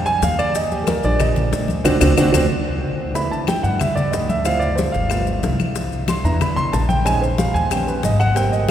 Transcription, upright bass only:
0, 0, Header, 1, 2, 480
1, 0, Start_track
1, 0, Tempo, 325380
1, 814, Time_signature, 4, 2, 24, 8
1, 12837, End_track
2, 0, Start_track
2, 0, Title_t, "Upright bass"
2, 0, Program_c, 0, 32
2, 0, Note_on_c, 0, 41, 95
2, 272, Note_off_c, 0, 41, 0
2, 325, Note_on_c, 0, 39, 95
2, 1446, Note_off_c, 0, 39, 0
2, 1530, Note_on_c, 0, 34, 90
2, 2201, Note_off_c, 0, 34, 0
2, 2242, Note_on_c, 0, 38, 92
2, 2693, Note_off_c, 0, 38, 0
2, 2728, Note_on_c, 0, 38, 99
2, 2909, Note_off_c, 0, 38, 0
2, 2969, Note_on_c, 0, 38, 101
2, 3149, Note_off_c, 0, 38, 0
2, 3208, Note_on_c, 0, 38, 101
2, 3389, Note_off_c, 0, 38, 0
2, 3436, Note_on_c, 0, 38, 99
2, 3622, Note_off_c, 0, 38, 0
2, 5362, Note_on_c, 0, 43, 88
2, 6037, Note_off_c, 0, 43, 0
2, 6089, Note_on_c, 0, 38, 92
2, 7208, Note_off_c, 0, 38, 0
2, 7288, Note_on_c, 0, 31, 94
2, 7960, Note_off_c, 0, 31, 0
2, 8010, Note_on_c, 0, 36, 91
2, 9128, Note_off_c, 0, 36, 0
2, 9203, Note_on_c, 0, 40, 91
2, 9877, Note_off_c, 0, 40, 0
2, 9930, Note_on_c, 0, 34, 87
2, 11048, Note_off_c, 0, 34, 0
2, 11125, Note_on_c, 0, 39, 96
2, 11798, Note_off_c, 0, 39, 0
2, 11850, Note_on_c, 0, 32, 94
2, 12837, Note_off_c, 0, 32, 0
2, 12837, End_track
0, 0, End_of_file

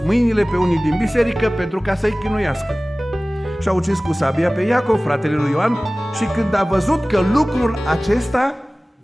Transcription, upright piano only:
0, 0, Header, 1, 2, 480
1, 0, Start_track
1, 0, Tempo, 447094
1, 17, Time_signature, 4, 2, 24, 8
1, 8988, End_track
2, 0, Start_track
2, 0, Title_t, "Upright piano"
2, 0, Program_c, 0, 0
2, 0, Note_on_c, 0, 73, 86
2, 119, Note_off_c, 0, 73, 0
2, 461, Note_on_c, 0, 82, 60
2, 499, Note_off_c, 0, 82, 0
2, 518, Note_on_c, 0, 83, 87
2, 659, Note_on_c, 0, 82, 83
2, 662, Note_off_c, 0, 83, 0
2, 813, Note_off_c, 0, 82, 0
2, 825, Note_on_c, 0, 81, 83
2, 976, Note_off_c, 0, 81, 0
2, 988, Note_on_c, 0, 78, 86
2, 1137, Note_off_c, 0, 78, 0
2, 1159, Note_on_c, 0, 76, 71
2, 1302, Note_off_c, 0, 76, 0
2, 1306, Note_on_c, 0, 73, 76
2, 1456, Note_off_c, 0, 73, 0
2, 1459, Note_on_c, 0, 69, 90
2, 1460, Note_on_c, 0, 66, 78
2, 1756, Note_off_c, 0, 66, 0
2, 1768, Note_off_c, 0, 69, 0
2, 2262, Note_on_c, 0, 83, 77
2, 2413, Note_off_c, 0, 83, 0
2, 2421, Note_on_c, 0, 79, 80
2, 2729, Note_off_c, 0, 79, 0
2, 2733, Note_on_c, 0, 76, 80
2, 2888, Note_off_c, 0, 76, 0
2, 2889, Note_on_c, 0, 74, 79
2, 3203, Note_off_c, 0, 74, 0
2, 3211, Note_on_c, 0, 71, 84
2, 3360, Note_on_c, 0, 67, 81
2, 3367, Note_off_c, 0, 71, 0
2, 3678, Note_off_c, 0, 67, 0
2, 3696, Note_on_c, 0, 68, 69
2, 3701, Note_on_c, 0, 71, 70
2, 3843, Note_off_c, 0, 68, 0
2, 3852, Note_off_c, 0, 71, 0
2, 4192, Note_on_c, 0, 83, 82
2, 4337, Note_off_c, 0, 83, 0
2, 4350, Note_on_c, 0, 79, 77
2, 4654, Note_off_c, 0, 79, 0
2, 4666, Note_on_c, 0, 76, 81
2, 4814, Note_off_c, 0, 76, 0
2, 4826, Note_on_c, 0, 74, 76
2, 5132, Note_off_c, 0, 74, 0
2, 5148, Note_on_c, 0, 71, 77
2, 5295, Note_off_c, 0, 71, 0
2, 5309, Note_on_c, 0, 67, 87
2, 5613, Note_off_c, 0, 67, 0
2, 5629, Note_on_c, 0, 68, 67
2, 5776, Note_off_c, 0, 68, 0
2, 6096, Note_on_c, 0, 83, 82
2, 6250, Note_off_c, 0, 83, 0
2, 6284, Note_on_c, 0, 81, 89
2, 6581, Note_off_c, 0, 81, 0
2, 6603, Note_on_c, 0, 79, 79
2, 6744, Note_off_c, 0, 79, 0
2, 6759, Note_on_c, 0, 74, 82
2, 7059, Note_off_c, 0, 74, 0
2, 7065, Note_on_c, 0, 79, 80
2, 7214, Note_off_c, 0, 79, 0
2, 7227, Note_on_c, 0, 74, 89
2, 7533, Note_off_c, 0, 74, 0
2, 7554, Note_on_c, 0, 71, 71
2, 7700, Note_off_c, 0, 71, 0
2, 7703, Note_on_c, 0, 69, 70
2, 8011, Note_off_c, 0, 69, 0
2, 8031, Note_on_c, 0, 71, 78
2, 8178, Note_off_c, 0, 71, 0
2, 8195, Note_on_c, 0, 69, 71
2, 8498, Note_off_c, 0, 69, 0
2, 8499, Note_on_c, 0, 67, 80
2, 8652, Note_off_c, 0, 67, 0
2, 8988, End_track
0, 0, End_of_file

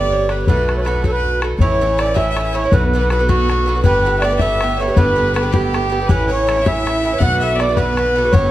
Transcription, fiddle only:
0, 0, Header, 1, 2, 480
1, 0, Start_track
1, 0, Key_signature, 2, "minor"
1, 0, Tempo, 374065
1, 604, Time_signature, 6, 3, 24, 8
1, 10915, End_track
2, 0, Start_track
2, 0, Title_t, "Fiddle"
2, 0, Program_c, 0, 110
2, 0, Note_on_c, 0, 74, 97
2, 158, Note_on_c, 0, 73, 90
2, 178, Note_off_c, 0, 74, 0
2, 404, Note_on_c, 0, 71, 73
2, 423, Note_off_c, 0, 73, 0
2, 530, Note_off_c, 0, 71, 0
2, 538, Note_on_c, 0, 73, 63
2, 635, Note_on_c, 0, 71, 73
2, 654, Note_off_c, 0, 73, 0
2, 1030, Note_off_c, 0, 71, 0
2, 1038, Note_on_c, 0, 71, 62
2, 1121, Note_on_c, 0, 73, 54
2, 1141, Note_off_c, 0, 71, 0
2, 1213, Note_on_c, 0, 71, 78
2, 1232, Note_off_c, 0, 73, 0
2, 1323, Note_off_c, 0, 71, 0
2, 1331, Note_on_c, 0, 73, 50
2, 1430, Note_on_c, 0, 71, 90
2, 1449, Note_off_c, 0, 73, 0
2, 1825, Note_off_c, 0, 71, 0
2, 2037, Note_on_c, 0, 73, 75
2, 2550, Note_on_c, 0, 74, 71
2, 2569, Note_off_c, 0, 73, 0
2, 2755, Note_on_c, 0, 76, 77
2, 2775, Note_off_c, 0, 74, 0
2, 2936, Note_off_c, 0, 76, 0
2, 2955, Note_on_c, 0, 76, 71
2, 3097, Note_off_c, 0, 76, 0
2, 3105, Note_on_c, 0, 76, 80
2, 3258, Note_on_c, 0, 73, 72
2, 3278, Note_off_c, 0, 76, 0
2, 3485, Note_on_c, 0, 71, 70
2, 3504, Note_off_c, 0, 73, 0
2, 3661, Note_off_c, 0, 71, 0
2, 3812, Note_on_c, 0, 71, 69
2, 3959, Note_off_c, 0, 71, 0
2, 3971, Note_on_c, 0, 71, 62
2, 4186, Note_off_c, 0, 71, 0
2, 4197, Note_on_c, 0, 66, 84
2, 4871, Note_off_c, 0, 66, 0
2, 4921, Note_on_c, 0, 71, 84
2, 5328, Note_off_c, 0, 71, 0
2, 5357, Note_on_c, 0, 76, 58
2, 5385, Note_on_c, 0, 74, 76
2, 5404, Note_off_c, 0, 76, 0
2, 5615, Note_on_c, 0, 76, 87
2, 5634, Note_off_c, 0, 74, 0
2, 6120, Note_on_c, 0, 73, 75
2, 6139, Note_off_c, 0, 76, 0
2, 6346, Note_on_c, 0, 71, 82
2, 6366, Note_off_c, 0, 73, 0
2, 7073, Note_on_c, 0, 67, 87
2, 7092, Note_off_c, 0, 71, 0
2, 7790, Note_on_c, 0, 71, 80
2, 7809, Note_off_c, 0, 67, 0
2, 8039, Note_off_c, 0, 71, 0
2, 8047, Note_on_c, 0, 73, 91
2, 8498, Note_on_c, 0, 76, 97
2, 8517, Note_off_c, 0, 73, 0
2, 9223, Note_on_c, 0, 78, 96
2, 9242, Note_off_c, 0, 76, 0
2, 9480, Note_off_c, 0, 78, 0
2, 9488, Note_on_c, 0, 76, 80
2, 9695, Note_on_c, 0, 74, 78
2, 9714, Note_off_c, 0, 76, 0
2, 9933, Note_off_c, 0, 74, 0
2, 9940, Note_on_c, 0, 71, 92
2, 10680, Note_on_c, 0, 73, 77
2, 10700, Note_off_c, 0, 71, 0
2, 10915, Note_off_c, 0, 73, 0
2, 10915, End_track
0, 0, End_of_file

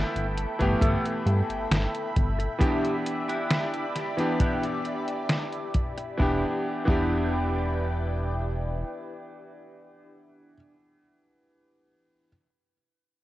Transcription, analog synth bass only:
0, 0, Header, 1, 2, 480
1, 0, Start_track
1, 0, Key_signature, 1, "minor"
1, 0, Tempo, 895522
1, 1399, Time_signature, 4, 2, 24, 8
1, 7093, End_track
2, 0, Start_track
2, 0, Title_t, "Analog synth bass"
2, 0, Program_c, 0, 38
2, 84, Note_on_c, 0, 31, 85
2, 247, Note_off_c, 0, 31, 0
2, 324, Note_on_c, 0, 31, 93
2, 404, Note_off_c, 0, 31, 0
2, 435, Note_on_c, 0, 31, 96
2, 522, Note_off_c, 0, 31, 0
2, 677, Note_on_c, 0, 43, 97
2, 764, Note_off_c, 0, 43, 0
2, 800, Note_on_c, 0, 31, 43
2, 894, Note_off_c, 0, 31, 0
2, 917, Note_on_c, 0, 31, 93
2, 1003, Note_off_c, 0, 31, 0
2, 1160, Note_on_c, 0, 31, 96
2, 1328, Note_off_c, 0, 31, 0
2, 3321, Note_on_c, 0, 28, 92
2, 3457, Note_off_c, 0, 28, 0
2, 3686, Note_on_c, 0, 28, 96
2, 4739, Note_off_c, 0, 28, 0
2, 7093, End_track
0, 0, End_of_file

